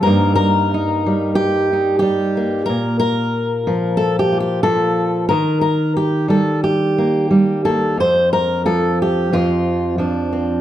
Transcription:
steel-string acoustic guitar
0.03 G2 G3 A#3 A#4
0.07 D#4
0.35 A#4
0.74 D#4
1.06 G3
1.35 G4
1.73 D#4
1.99 G3 G4
2.37 A#3
2.66 A#2 A#4
3.00 A#4
3.67 F3
3.97 A4
4.19 G4
4.32 F4
4.40 G4
4.63 F3 A4
5.29 D#3 A#4
5.61 A#4
5.97 G4
6.28 G3 A4
6.64 G4
6.98 A#3
7.31 G3
7.65 A#3 A4
7.97 F2 C5
8.33 A#4
8.65 F3 A4
9.02 G4
9.33 F2 F3 C4 F4
9.98 F3 D4
10.33 C4

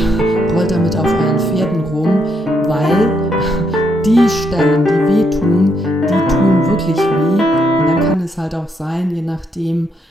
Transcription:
hollow-body jazz guitar
Already playing: A2 E3 G3 B3 G4
0.19 A4
0.35 G3 B3
0.76 G2
1.04 A2 G4
1.19 B2 D#3 A3 D#4
1.61 D#3
2.04 A3 D#4 G4
2.46 D3 D#4
2.74 D#3
2.83 F4
2.89 E2 G3 B3 D4 G4
3.31 G3 B4
3.74 A4
4.17 G4
4.58 D3 D4 F4 A4
4.86 G4
4.99 D4
5.41 G2 D3 B3
5.84 D3
6.03 D#4
6.12 E4
6.26 C3 E3 B3 D4
6.68 E3
6.98 G4
7.11 B3 D4
7.39 E4
7.53 C3
7.80 D3
7.96 E2 E3 G3 D4

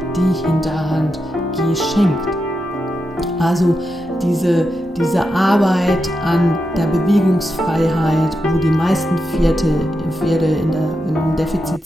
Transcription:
upright piano
Already playing: F2 F3 F4 G4
0.00 C3 D#4
0.44 C2 D#4
0.90 C3 D4
1.34 G3 D4 F4
1.58 G4
1.80 C3 D4 A4
2.04 F4
2.27 G3 D4 G4
2.73 C3 D4
3.17 A#1 F4
3.64 F3 C4
4.08 A#3 C4
4.54 F3 C4
5.00 A#3 C4 A#4
5.46 F3 C4
5.88 D2 G4
6.31 F3 D4 F4
6.74 A3 D4
7.17 F3 D4
7.59 A3 D4 A4
8.03 F3 D4
8.44 F2 G4
8.89 D#3 C4
9.33 G#3 C4
9.77 D#3 C4
10.21 G#3 C4 F4
10.69 D#3 C4
11.15 C2 D#4
11.63 D#3 D4

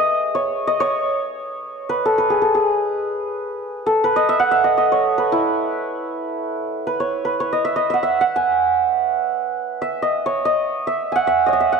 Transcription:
santur
Already playing: G#4 B4 D#5
0.35 C#5
0.67 D#5
0.80 C#5
1.89 B4
2.05 A4
2.18 B4
2.30 G#4
2.42 A4
2.55 G#4
3.86 A4
4.04 B4
4.16 D#5
4.29 E5
4.40 F#5
4.51 E5
4.64 D#5
4.78 D#5
4.92 C#5
5.18 B4
5.32 E4
6.87 B4
7.00 C#5
7.25 B4
7.40 C#5
7.53 D#5
7.65 E5
7.76 D#5
7.90 E5 F#5
8.03 E5
8.21 F#5
8.36 G#5
9.82 E5
10.02 D#5
10.26 C#5
10.45 D#5
10.87 E5
11.12 F#5 G#5
11.27 E5
11.46 C#5 D#5
11.53 D#5
11.60 E5
11.72 F#5

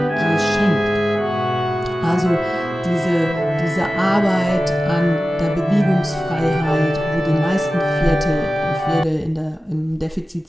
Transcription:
pipe organ
0.10 G#2 G#4 E5 G#5
1.17 B2 F#4 F#5
1.72 A2
1.98 G#2
2.25 A2 E4 C5 E5
2.53 B2
2.80 C3
3.08 E3
3.36 D3 E4 A4 E5
3.64 C3
3.91 B2
4.19 C3
4.47 D3 D4 A4 D5
5.02 F#3
5.27 E3
5.55 D3 E4 E5
5.82 G4 G5
6.09 C3 F#4 F#5
6.36 G4 G5
6.64 D3 A4 D5 A5
6.91 E3
7.18 D3
7.46 C3
7.72 D3 G4 D5 G5
8.26 B2
8.53 C3
8.79 D3 F#4 D5 F#5

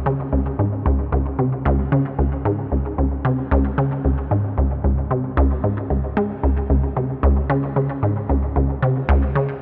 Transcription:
synth arpeggio sound
0.06 C#3
0.33 C#2
0.59 G#2
0.86 C#2
1.12 C#2
1.39 C3
1.65 C#2
1.92 C#3
2.19 C#2
2.45 G#2
2.72 C#2
2.98 C#2
3.25 C3
3.51 C#2
3.78 C#3
4.05 C#2
4.31 G#2
4.58 C#2
4.84 C#2
5.11 C3
5.37 C#2
5.64 G#2
5.90 C#2
6.17 G#3
6.43 C#2
6.70 C#2
6.96 C3
7.23 C#2
7.50 C#3
7.76 C#3
8.03 G#2
8.30 C#2
8.56 C#2
8.82 C3
9.09 C#2
9.35 C#3

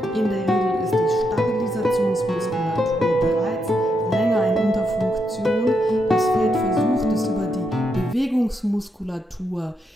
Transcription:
nylon-string guitar
0.03 E3 G4
0.25 G4
0.48 G3 F#4
0.92 B2 A4
1.38 E3 B4
1.62 G4
1.83 E4 B4
2.29 F#3
2.52 E3
2.75 D3 C5
3.01 B4
3.22 F#3 E4
3.68 A2 A4
4.12 D3 E5
4.35 A4
4.56 A3 E5
5.00 D3 A4
5.45 D3 B4
5.67 A4
5.89 A3
6.10 F#4
6.34 D3 A3
6.54 E4
6.77 D3 D4
7.02 A3
7.24 F#3
7.72 C3
7.94 B2

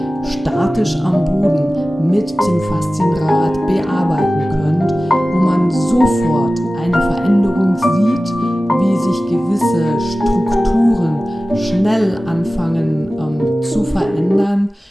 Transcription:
felt piano
Already playing: C3 D#3 C4 D4 G4 G#4 A#4 G5 G#5 A#5
0.24 D4
0.52 C3 F4 F5
0.84 D#3
1.13 C4 D#4 D#5
1.43 D4 D5
1.77 C4
2.09 D4
2.39 G#2 C5 C6
2.70 D#3
3.00 G3 A#4 A#5
3.29 C4 G#4 G#5
3.62 D#4
3.90 C4
4.18 G#2 G4 G5
4.51 D#3
4.80 G3 F4 F5
5.11 C4 C5 C6
5.43 D#4
5.73 C4
6.00 A#2 A#4 A#5
6.32 F3
6.64 A#3
6.93 C4 F5 F6
7.26 F4
7.55 C4
7.82 A#2 D5 D6
8.13 F3
8.42 A#3
8.70 C4 C5 C6
9.02 F4
9.32 C4
9.61 A#2 A#4 A#5
9.92 G3
10.21 A#3 G#4 G#5
10.46 G#5
10.52 G3 G4 G5
10.85 A#3
11.18 G3
11.50 A#2 D4 D5
11.82 A#3
12.13 G3
12.45 A#3
12.78 G3
13.10 A#3
13.40 C3 A#4
13.71 D4 D#4
14.00 G3 D4 D#4 G#4
14.30 G3 D4 D#4 G4

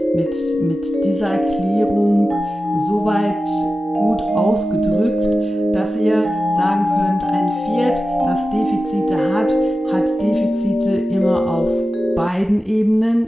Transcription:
vibraphone
Already playing: D#4 F4 G#4 C5 C#5
0.26 C#4 A#4
0.60 D#4
0.94 G#4 C#5
1.28 D#4 F5
1.62 G#4
1.96 D#4
2.30 F3 G#5
2.64 D#4
2.97 D#5
3.29 D#4 G5
3.62 A#4
3.95 D#5 F5
4.28 G#3 D#5
4.60 D#4
4.92 G#4 C5
5.25 D#4 G#4
5.58 G#4
5.92 D#4
6.25 F3 G#5
6.57 D4
6.90 D5
7.22 D4 G5
7.56 C5
7.88 D5 F5
8.20 C4 G5
8.53 D#4
8.85 A#4
9.17 D#4 C5
9.51 A#4
9.85 D#4
10.19 A#3 D5
10.53 G4
10.88 F4
11.21 G4 C5
11.58 F4
11.94 G4 G#4

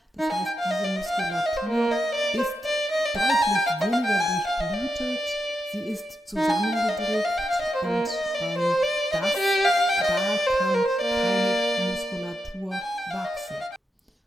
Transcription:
violin
0.19 D#4
0.32 G#5
0.46 G5
0.59 F5
0.71 D#5
0.85 D5
0.96 D#5
1.08 F5
1.20 G5
1.32 F5
1.46 D#5
1.57 C5
1.70 A#3
1.92 D#5
2.15 D5
2.38 C5
2.65 D5
2.91 D#5
3.05 D5
3.17 G5
3.30 A#5
3.42 G#5
3.55 G5
3.67 F5
3.81 D#5
3.93 F5
4.05 G5
4.20 G#5
4.47 F5
4.61 D#5
4.74 D5
6.36 D#4
6.50 G#5
6.63 G5
6.75 F5
6.89 D#5
7.00 D5
7.14 D#5
7.25 F5
7.38 G5
7.51 F5
7.62 D#5
7.76 C5
7.87 A#3
8.10 D#5
8.35 D5
8.59 C5
8.83 D5
9.12 D#5
9.24 D5
9.38 G4
9.65 F5
9.89 G5
10.04 D#5
10.17 D5
10.46 C5
10.74 A#4
10.88 C5
11.01 A#3 D5
12.72 G5
12.84 G#5
12.98 G5
13.11 F5
13.25 D#5
13.37 D5
13.50 D#5
13.61 F5

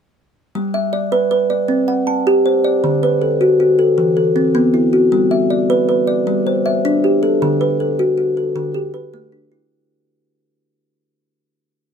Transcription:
kalimba
0.55 G3
0.74 E5
0.93 D5
1.12 B4
1.31 B4
1.50 D5
1.68 C4
1.88 F#5
2.07 A5
2.27 G4
2.46 C5
2.64 D5
2.84 D3
3.03 B4
3.22 A4
3.41 F#4
3.60 F#4
3.79 A4
3.98 E3
4.17 A4
4.36 C4
4.55 B3
4.74 E4
4.93 F#4
5.12 G3
5.31 E5
5.50 D5
5.70 B4
5.89 B4
6.07 D5
6.27 G3
6.47 C5
6.66 E5
6.85 D4
7.04 G4
7.23 A4
7.42 D3
7.61 B4
7.80 A4
7.99 F#4
8.18 F#4
8.37 A4
8.56 D3
8.74 G4
8.94 B4
9.14 A3
9.32 D4
9.52 E4

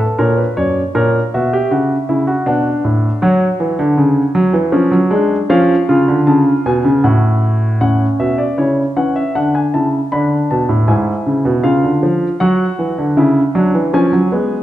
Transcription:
grand piano
Already playing: F#5
0.00 A4
0.18 A#2 A#4 C#5
0.37 B4
0.57 F#2 C#5 D5
0.95 A#2 A#4 C#5
1.34 B2 F#4 E5
1.53 G4
1.71 C#3 F#4
2.09 C#3 E4
2.27 F#4
2.46 B2 D4 F#5
2.85 A2
3.22 F#3 F#4 C#5
3.60 E3
3.79 D3
3.97 C#3
4.35 F#3
4.53 E3
4.72 F3 C#4
4.91 F#3
5.11 G#3 D4
5.49 F3 C#4 F5
5.89 C#3 F4
6.08 D3
6.27 C#3 A5
6.66 B2 G#5
6.85 C#3
7.04 A2 F#4 F#5
7.81 A2 C#4 F#5
8.20 B2 E5
8.38 D5
8.58 C#3 E4 C#5
8.96 E3 C#4 F#5
9.16 E5
9.35 D3 D4 F#5
9.55 G#5
9.74 C#3 E4 A5
10.12 D3 D4 B5
10.51 B2 A5
10.69 A2
10.88 G#2 E4 G#5
11.26 C#3
11.45 B2
11.63 C#3 F4 F5
11.84 D3
12.03 F3
12.40 F#3 F#4 F#5
12.79 E3
12.98 D3
13.17 C#3 E4
13.55 F#3 D4
13.74 E3
13.93 F3 C#4 G#5
14.13 F#3
14.32 G#3 B3

